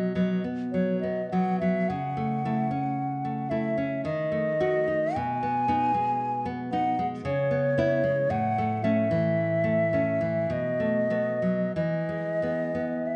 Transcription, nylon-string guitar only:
Already playing: B2 F#3 B3
0.15 F#3 B3
0.44 B3
0.74 F#3
1.03 B3
1.32 F#3 B3
1.62 F#3
1.90 C#3
2.17 A3
2.45 A3 E4
2.71 C#4
3.25 A3
3.51 A3 E4
3.78 C#4
4.05 D#3
4.32 A3
4.60 A3 F#4
4.88 D#4
5.16 B2
5.43 B3
5.68 B3 D#4
5.94 G#3
6.46 B3
6.72 B3 D#4
6.99 G#3
7.25 C#3
7.51 B3
7.78 B3 E4
8.04 G#3
8.30 A2
8.58 A3
8.84 A3 C#4
9.11 E3
9.64 A3
9.93 A3 C#4
10.21 E3
10.50 B2
10.80 A3
11.10 A3 B3
11.42 F#3
11.76 E3
12.09 G#3
12.42 G#3 B3
12.75 B3

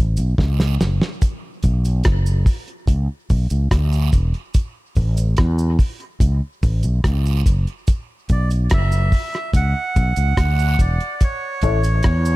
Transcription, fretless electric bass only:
Already playing: A1
0.18 B1
0.39 C#2
0.81 F#1
1.64 B1
2.06 F#1
2.87 C#2
3.30 B1
3.51 C#2
3.71 D2
4.13 E1
4.97 A1
5.39 E2
6.20 C#2
6.63 A1
6.84 B1
7.04 C#2
7.46 F#1
8.30 B1
8.72 F#1
9.54 C#2
9.97 B1
10.17 C#2
10.37 D2
10.79 E1
11.63 A1
12.05 E2

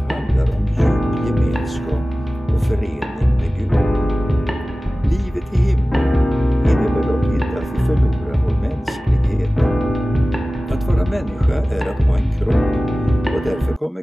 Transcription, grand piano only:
Already playing: B2 E3 A3 D4 G4
0.77 B2 E3
0.81 A3 D4
0.86 G4
3.69 F3 G#3 B3
3.75 D4 G4
5.92 E3 A#3 C4 D#4
5.96 F3 G4
6.63 B2 E3
6.67 A3 D4 F#4
6.78 G4
9.56 B2 E3 A3
9.62 D4 G4
12.48 B2 E3 A3
12.55 D4 F#4
12.63 G4

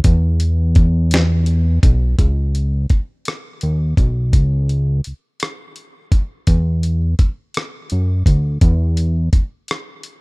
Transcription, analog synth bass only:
0.05 E2
1.84 B1
2.19 C#2
2.91 D#2
3.63 D#2
3.98 B1
4.34 C#2
5.07 C#2
6.48 E2
7.20 F#2
7.92 F#2
8.27 D2
8.62 E2
9.34 E2

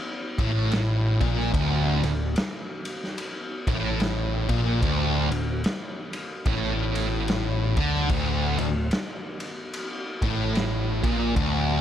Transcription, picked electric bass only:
0.38 A1
1.21 A#1
1.54 D1
2.03 D1
3.67 A1
4.49 A#1
4.82 D1
5.31 D1
6.46 A1
7.77 D2
8.09 D1
8.58 D1
10.22 A1
11.03 A#1
11.36 D1

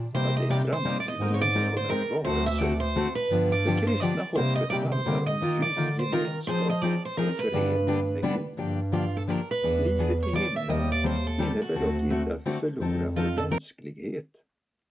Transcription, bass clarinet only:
0.13 C3
1.19 G#2
2.24 D2
3.30 G2
4.35 C3
4.70 C3
5.05 D3
5.41 D#3
5.75 D3
6.11 D#3
6.46 F3
7.51 G2
8.57 G2
9.62 E2
10.67 D#2
11.74 D2
12.79 F2

